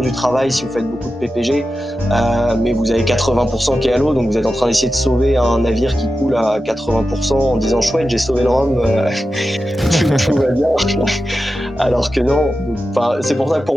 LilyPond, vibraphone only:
\new Staff \with { instrumentName = "Vibraphone" } { \time 4/4 \key c \minor \tempo 4 = 123 r8 a'8 bes'4. d''4. | ees''4 des''4. r4 ais'8 | c''4. ees''4. f''4 | d''4. r4 ees''8 b'8 d''8 |
r4 d''8 c''4. bes'8 c''8~ | c''8 d''4 r2 r8 | r1 | }